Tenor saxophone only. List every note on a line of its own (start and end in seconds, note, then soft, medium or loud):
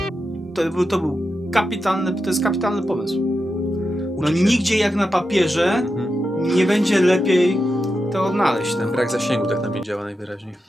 0.00 0.11 G4 medium
0.10 0.79 F4 medium
0.78 1.39 G4 medium
1.39 1.48 G4 medium
1.46 1.82 F4 loud
1.98 2.45 D#4 medium
2.49 2.84 F4 medium
2.83 3.52 G4 loud
3.51 4.19 G#4 loud
5.21 5.57 A#4 medium
5.55 6.23 G#4 loud
6.23 6.93 A#4 medium
6.92 7.44 G#4 loud
7.43 7.93 G4 loud
7.94 8.26 G#4 medium
8.28 8.98 A#4 loud
8.96 9.64 D5 loud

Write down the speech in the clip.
To był, to był kapitalny, to jest kapitalny pomysł. No się. nigdzie jak na papierze Mhm. nie będzie lepiej to odnaleźć. Ten No, brak zasięgu tak na mnie działa najwyraźniej.